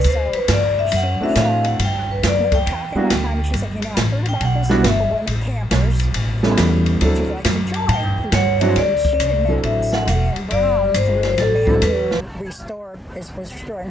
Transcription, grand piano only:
X:1
M:4/4
L:1/8
Q:"Swing" 1/4=138
K:Dmix
V:1 name="Grand piano"
z4 z [A,CDEF]3 | z4 z [G,B,DEF] z2 | z4 z [G,B,DEF] z2 | z4 z [G,B,^CEA]3 |
[F,CDEA] z6 [F,CDEF] | z3 [F,CDEA]3 z2 | z4 z [F,CDEA] z2 |]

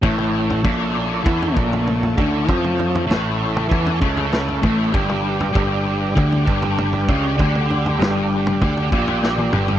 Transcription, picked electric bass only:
X:1
M:4/4
L:1/8
Q:1/4=98
K:none
V:1 name="Picked electric bass" clef=bass
A,,,2 _B,,,2 E,, B,,,2 D,, | F,,2 A,,,2 E,, ^C,,2 A,,, | G,,,2 G,,,2 D,, G,,,2 ^C,, | D,,2 G,,,2 D,, _B,,,2 G,,, |]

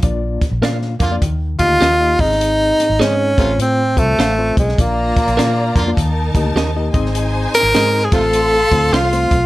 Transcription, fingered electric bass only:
X:1
M:4/4
L:1/16
Q:"Swing" 1/4=101
K:Bb
V:1 name="Fingered electric bass" clef=bass
B,,,2 z B,,, B,,2 F,,2 E,,2 D,,2 E,,2 _A,,,2- | _A,,,2 z A,,, _A,,2 =A,,,2 =A,,2 C,,2 A,,,2 _C,,2 | B,,,2 z B,,, B,,2 F,,2 E,,2 D,,2 E,,2 _A,,,2- | _A,,,2 z A,,, _A,,2 =A,,,4 D,,2 C,,2 _C,,2 |]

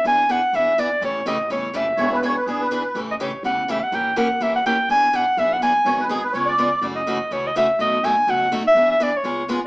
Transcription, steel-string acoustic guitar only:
X:1
M:4/4
L:1/8
Q:"Swing" 1/4=248
K:E
V:1 name="Steel-string acoustic guitar"
[E,B,=DG] z [E,B,DG] z [E,B,DG] z [E,B,DG] z | [C,E,A,C=G] z [C,E,A,CG] z [C,E,A,CG] z [C,E,A,CG] z | [E,B,=DG] z [E,B,DG] z [E,B,DG] z [E,B,DG] z | [C,E,A,C=G] z [C,E,A,CG] z [C,E,A,CG] z [C,E,A,CG] z |
[E,^A,C=G^A] z [E,A,CGA] z [E,A,CGA] z [E,A,CGA] z | [E,B,=DG] z [E,B,DG] z [E,B,DG] z [E,B,DG] z | [D,F,B,DG] z [D,F,B,DG] z [C,G,B,^EG] z [C,G,B,EG] z | [C,E,A,CF] z [C,E,A,CF] z [C,E,A,CF] z [C,E,A,CF] z |
[B,,F,A,DF] z [B,,F,A,DF] z [B,,F,A,DF] z [B,,F,A,DF] z | [E,B,=DG] z [E,B,DG] z [C,G,B,^EG] z [C,G,B,EG] z |]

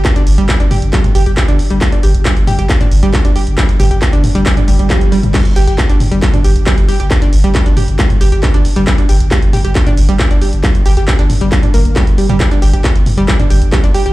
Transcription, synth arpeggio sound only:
X:1
M:4/4
L:1/16
Q:1/4=136
K:Cm
V:1 name="Synth arpeggio sound"
z D z G, z D G z G, z G G z D z G, | z D G z G, z G G z D z G, z D G z | G, z G G z D z G, z D G, G, F, z G, z | G, z G G z D z G, z D G z G, z G G |
z D z G, z D G z G, z G G z D z G, | z D G z G, z G G z D z G, z D G z | G, z G G z D z G, z D B, z G, z G, G, | G, D G G z3 G, z D G z G, D G G |]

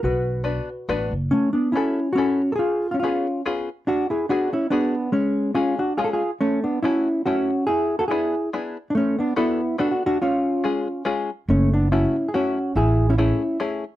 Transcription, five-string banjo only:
X:1
M:3/4
L:1/8
Q:"Swing" 1/4=142
K:Bm
V:1 name="Five-string banjo"
z2 [B,DFB] z [B,DFB] z | [K:F#m] z2 [CEFA] z [CEFA] z | z2 [B,C^EG] z [B,CEG] z | z2 [B,DFG] z [B,DFG] z |
z2 [G,C^EG] z [G,CEG] z | z2 [A,CEF] z [A,CEF] z | z2 [B,DEG] z [B,DEG] z | z2 [B,DFA] z [B,DFA] z |
z2 [G,C^EG] z [G,CEG] z | z2 [A,CEF] z [A,CEF] z | z2 [A,CEG] z [A,CEG] z |]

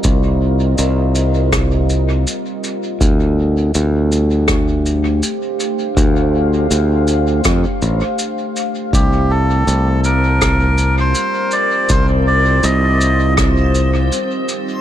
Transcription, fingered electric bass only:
X:1
M:4/4
L:1/8
Q:"Swing 16ths" 1/4=81
K:Cdor
V:1 name="Fingered electric bass" clef=bass
C,,2 C,,4 z2 | D,,2 D,,4 z2 | D,,2 D,,2 F,, A,,, z2 | C,,2 C,,4 z2 |
C,,2 C,,4 z2 |]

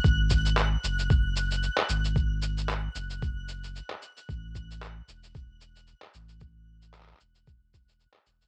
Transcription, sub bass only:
X:1
M:4/4
L:1/8
Q:"Swing 16ths" 1/4=113
K:F#dor
V:1 name="Sub bass" clef=bass
G,,,3 F,,,3 z G,,,- | G,,,3 F,,,3 z2 | A,,,3 E,,,3 z A,,,- | A,,,3 E,,,3 z E,,, |]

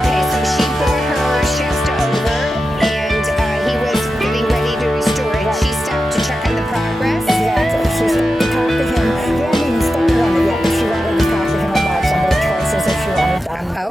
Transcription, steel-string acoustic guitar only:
X:1
M:4/4
L:1/8
Q:1/4=108
K:Ddor
V:1 name="Steel-string acoustic guitar"
[D,A,D^F] [A,DF] [D,A,DF] [A,DF] [D,A,DF] [A,DF] [D,A,DF] [A,DF] | [K:Dmix] [D,A,DF] [A,DF] [D,A,DF] [A,DF] [D,A,DF] [A,DF] [D,A,DF] [A,DF] | [D,A,DF] [A,DF] [D,A,DF] [A,DF] [D,A,DF] [A,DF] [D,A,DF] [A,B,E] | [A,,E,A,B,E] [A,B,E] [E,A,B,E] [A,B,E] [A,,E,A,B,E] [A,B,E] [E,A,B,E] [A,B,E] |
[E,,B,,E,G,B,E] [E,G,B,E] [E,G,B,E] [E,G,B,E] [E,,B,,E,G,B,E] [E,G,B,E] [E,G,B,E] [E,G,B,E] | [D,A,DF] [A,DF] [D,A,DF] [A,DF] [D,A,DF] [A,DF] [D,A,DF] [A,DF] |]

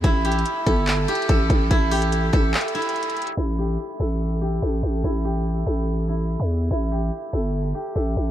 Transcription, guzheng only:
X:1
M:4/4
L:1/8
Q:1/4=144
K:C
V:1 name="Guzheng"
E G2 A z G A2 | E G2 A z E3 | E G2 A z G A2 | E G2 A z E3 |
E G2 A z G A2 |]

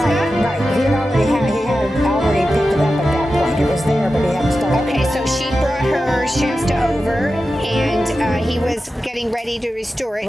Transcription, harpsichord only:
X:1
M:4/4
L:1/8
Q:1/4=110
K:F
V:1 name="Harpsichord"
[=B,D]4 C4 | [A,F]8 | [CF]4 [CE]4 | z4 [A,CF]4 |]
V:2 name="Harpsichord" clef=bass
G,, G,, G,, G,, C, C, C, C, | D, D, D, D, D, D, D, D, | C, C, C, C, C, C, C, C, | F,,2 G,,2 A,,2 E,,2 |]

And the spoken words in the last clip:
Right, right. He had already had he had already picked it up at that point. It was there, but he hadn't started. Okay, so she brought her Shasta over, and uh, he was getting ready to restore it.